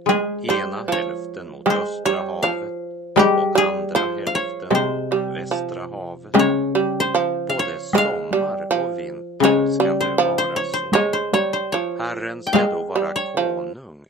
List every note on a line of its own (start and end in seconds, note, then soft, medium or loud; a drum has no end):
0.06 2.42 G#3 medium
0.06 0.48 G#3 medium
0.06 2.06 G#4 medium
0.06 taiko rim medium
0.06 taiko high medium
0.49 0.88 G3 medium
0.49 0.98 C5 medium
0.88 1.65 F3 medium
0.92 1.76 C#5 medium
1.66 2.05 G#3 medium
1.66 taiko rim medium
1.66 taiko high medium
1.70 2.12 C5 medium
2.05 2.43 G3 medium
2.05 3.71 C#5 medium
2.43 3.17 F3 medium
2.43 3.87 F5 medium
3.16 5.51 G3 medium
3.16 3.55 G#3 loud
3.16 3.64 G4 medium
3.16 taiko rim medium
3.16 taiko high medium
3.55 3.94 G3 medium
3.55 5.55 G#4 medium
3.95 4.70 F3 medium
3.95 4.41 C5 medium
4.27 5.71 F5 medium
4.35 4.81 C#5 medium
4.70 7.15 C3 medium
4.70 5.11 G#3 medium
4.70 taiko rim medium
4.70 taiko high medium
4.75 6.45 C5 medium
5.11 5.51 G3 medium
5.11 taiko rim soft
5.51 6.34 F3 medium
6.34 8.69 C#3 medium
6.34 6.75 G#3 medium
6.34 taiko rim medium
6.34 taiko high medium
6.39 7.06 C#5 medium
6.75 7.14 G3 medium
7.00 7.65 C5 medium
7.15 7.94 F3 medium
7.50 7.97 F5 medium
7.59 9.25 C#5 medium
7.93 8.32 G#3 medium
7.93 taiko rim medium
7.93 taiko high medium
7.98 9.42 F5 loud
8.31 8.70 G3 medium
8.31 taiko high soft
8.71 9.43 F3 medium
9.40 11.72 C#3 medium
9.40 10.07 C#5 medium
9.40 taiko rim medium
9.40 taiko high medium
9.45 9.80 G#3 loud
9.80 10.17 G3 medium
10.01 10.38 C5 medium
10.18 10.95 F3 medium
10.38 10.62 C5 medium
10.56 10.80 C#5 medium
10.74 10.99 C5 medium
10.93 11.33 G#3 medium
10.93 11.19 C#5 medium
10.93 taiko rim medium
10.93 taiko high medium
11.13 11.40 C5 medium
11.33 11.73 G3 medium
11.33 11.59 C#5 medium
11.33 taiko high soft
11.53 11.78 C5 medium
11.72 12.55 F3 medium
11.72 13.15 C#5 medium
12.47 13.74 G5 medium
12.53 12.95 G#3 medium
12.53 13.74 F5 medium
12.53 taiko rim medium
12.53 taiko high medium
12.96 13.36 G3 medium
13.16 13.49 C#5 medium
13.37 13.74 F3 medium
13.49 13.74 C5 medium